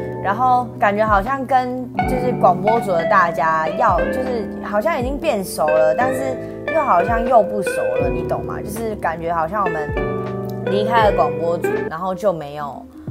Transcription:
Already playing: D2 A2 B2 C3 E3 F#3 A3 D4 A4 B4 C5
1.95 G2 D3
1.99 F#3 B3 G5
2.06 A4
2.51 F#5
2.67 F#5
2.99 E5
3.67 E5
3.97 E2 E3 G#3 C4 D4 D5
4.02 G4
5.15 C5
5.68 C5
6.01 A2 E3 A3 C4 G4 E5
6.68 D5
7.00 C5
7.67 C5
7.96 D2 E3 B4
8.00 A2 B3 C4 F#4
9.66 A4
9.96 G2 B2 G3 A3 D5 F#5
10.67 C5
10.97 B4
11.51 A4
11.61 A3 B3 D4 G4 A4

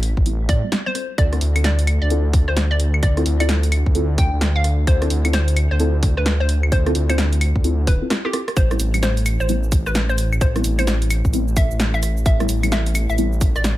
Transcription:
Already playing: A1 G3 B3 C4 E4
0.03 open hi-hat
0.17 A1, kick
0.26 G3 B3 C4 E4, closed hi-hat
0.49 A2 D5, kick, open hi-hat
0.63 G3 B3 C4 E4
0.72 G3 B3 C4 D4, snare, closed hi-hat
0.86 G3 B3 C4 E4 C5
0.95 C4 E4 F4 A4, cross-stick, open hi-hat
1.18 D2 D5, kick, closed hi-hat
1.33 C4 E4 F4 A4, cross-stick, closed hi-hat
1.41 D2, open hi-hat
1.56 C4 E4 F4 A4, closed hi-hat, claves
1.64 D5, snare, closed hi-hat
1.79 closed hi-hat
1.87 open hi-hat, claves
2.02 D2 D5
2.10 C4 E4 F4 A4, closed hi-hat
2.33 kick, open hi-hat
2.48 D2 C5, cross-stick
2.57 snare, closed hi-hat
2.71 D5
2.80 open hi-hat
2.94 claves
3.03 D2 D5, kick, closed hi-hat
3.17 C4 E4 F4 A4, cross-stick, closed hi-hat
3.26 D2, open hi-hat
3.40 C4 E4 F4 A4 D5, closed hi-hat, claves
3.49 snare, closed hi-hat
3.63 closed hi-hat
3.72 open hi-hat, claves
3.86 D2, kick
3.95 C4 E4 F4 A4, closed hi-hat
4.18 G5, kick, open hi-hat
4.33 D2
4.41 snare, closed hi-hat
4.56 F5
4.64 cross-stick, open hi-hat
4.87 D2 C5, kick, closed hi-hat
5.02 C4 E4 F4 A4, cross-stick, closed hi-hat
5.10 D2, open hi-hat
5.25 C4 E4 F4 A4, closed hi-hat, claves
5.33 C5, snare, closed hi-hat
5.48 closed hi-hat
5.57 open hi-hat, claves
5.71 D2 C5
5.80 C4 E4 F4 A4, closed hi-hat
6.03 kick, open hi-hat
6.17 D2 B4, cross-stick
6.26 snare, closed hi-hat
6.40 C5
6.49 open hi-hat
6.63 claves
6.72 D2 C5, kick, closed hi-hat
6.86 C4 E4 F4 A4, cross-stick, closed hi-hat
6.95 D2, open hi-hat
7.09 C4 E4 F4 A4 C5, closed hi-hat, claves
7.18 snare, closed hi-hat
7.33 closed hi-hat
7.41 open hi-hat, claves
7.56 D2, kick
7.64 C4 E4 F4 A4, closed hi-hat
7.87 D1 B4, kick, open hi-hat
8.02 C4 E4 F4 A4
8.10 C4 E4 F4 G4, cross-stick, snare, closed hi-hat
8.25 C4 E4 F4 G4 A4, cross-stick
8.33 C4 E4 F4 A4, cross-stick, open hi-hat
8.48 cross-stick, closed hi-hat
8.57 A1 C5, kick, closed hi-hat, shaker
8.71 G3 B3 C4 E4, cross-stick, closed hi-hat, shaker
8.80 A1, open hi-hat, shaker
8.94 G3 B3 C4 E4, closed hi-hat, claves, shaker
9.03 C5, snare, closed hi-hat, shaker
9.17 closed hi-hat, shaker
9.26 open hi-hat, claves, shaker
9.40 A1 C5, shaker
9.49 G3 B3 C4 E4, closed hi-hat, shaker
9.63 shaker
9.72 kick, open hi-hat, shaker
9.86 A1 B4, cross-stick, shaker
9.95 snare, closed hi-hat, shaker
10.09 C5, shaker
10.18 open hi-hat, shaker
10.33 claves, shaker
10.41 A1 C5, kick, closed hi-hat, shaker
10.56 G3 B3 C4 E4, cross-stick, closed hi-hat, shaker
10.64 A1, open hi-hat, shaker
10.79 G3 B3 C4 E4 C5, closed hi-hat, claves, shaker
10.87 snare, closed hi-hat, shaker
11.02 closed hi-hat, shaker
11.10 open hi-hat, claves, shaker
11.25 A1, kick, shaker
11.33 G3 B3 C4 E4, closed hi-hat, shaker
11.48 shaker
11.56 E5, kick, open hi-hat, shaker
11.71 A1, shaker
11.80 snare, closed hi-hat, shaker
11.94 E5, shaker
12.03 cross-stick, open hi-hat, shaker
12.17 shaker
12.26 A1 E5, kick, closed hi-hat, shaker
12.40 G3 B3 C4 E4, cross-stick, closed hi-hat, shaker
12.49 A1, open hi-hat, shaker
12.63 G3 B3 C4 E4, closed hi-hat, claves, shaker
12.72 E5, snare, closed hi-hat, shaker
12.86 closed hi-hat, shaker
12.95 open hi-hat, claves, shaker
13.09 A1 E5, shaker
13.18 G3 B3 C4 E4, closed hi-hat, shaker
13.33 shaker
13.41 kick, open hi-hat, shaker
13.56 A1 D5, cross-stick, shaker
13.64 snare, closed hi-hat, shaker

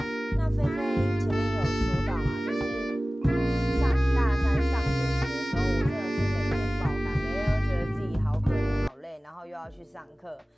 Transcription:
Already playing: A#3 D4 F4 G4 A#4
0.00 cajon slap
0.32 G#1, cajon slap
0.61 A#3 D4 F4, cajon bass
0.65 F4 G4 A4
0.97 G1
1.30 A4, cajon slap
1.63 A4, cajon bass
1.81 A#1
1.93 G1, cajon bass
2.08 C5
2.13 A#4, cajon slap
2.25 A#3 D4 F4 G4 A#4, cajon bass
2.48 D5
2.61 cajon slap
2.93 cajon slap
3.21 A#1 C4 C#4 F4, cajon bass
3.26 F4 G#4 A#4
3.57 cajon slap
3.76 C2
3.90 G#4, cajon slap
4.26 G#4
4.41 C#2
4.54 F4, cajon bass
4.86 C2, cajon bass
5.22 A#4, cajon slap
5.50 G1 A#3 D4 F4
5.55 G4 A4 A#4
5.82 C#4, cajon bass
5.88 D4
6.18 G1
6.51 F4, cajon slap
6.85 G4, cajon bass
7.02 F1
7.15 cajon bass
7.47 G1, cajon bass
7.80 A1, cajon slap
8.14 G#1, cajon slap
8.34 cajon slap
8.43 G1 A#3 D4 F4, cajon bass
8.48 D4 G4 A#4
8.80 cajon slap

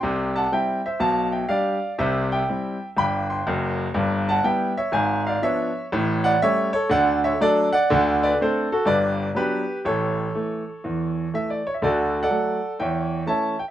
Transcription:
Already playing: G5 C6
0.03 C2 C3
0.36 F#5 A5
0.52 G3 C4 E4 E5 G5
0.86 C5 E5
1.00 B1 B2 F5 A5
1.32 E5 G5
1.49 G3 D4 G4 D5 F5
1.98 C2 C3 C5 E5
2.32 E5 G5
2.49 G3 C4 E4
2.97 G1 G2 G5 B5
3.30 G5 C6
3.47 F#1 F#2
3.94 G1 G2
4.29 F#5 A5
4.44 G3 B3 E4 E5 G5
4.77 C#5 E5
4.92 G#1 G#2 F5 G#5
5.27 D5 F5
5.42 F3 B3 D4 C#5 E5
5.92 A1 A2
6.24 D5 F#5
6.42 G3 A3 C#4 C#5 E5
6.73 A4 C#5
6.89 D2 D3 D5 F#5
7.24 C#5 E5
7.41 F#3 A3 D4 A4 D5
7.73 D5 F#5
7.90 D2 D3
8.23 B4 D5
8.41 A3 C4 D4 A4 C5
8.72 F#4 A4
8.85 G1 G2 B4 D5
9.35 F#3 B3 D4 G4 B4
9.85 A1 A2 A4 C#5
10.35 E3 A3
10.84 E2 E3
11.33 E3 A3 E5
11.50 D5
11.67 C#5
11.74 E5
11.82 D2 D3 F#4 A4 D5
12.23 A4 D5 F#5
12.30 F#3 A3
12.79 E2 E3 C#5 E5 G5
13.26 E3 A3 C#4 C#5 E5 A5
13.59 G5

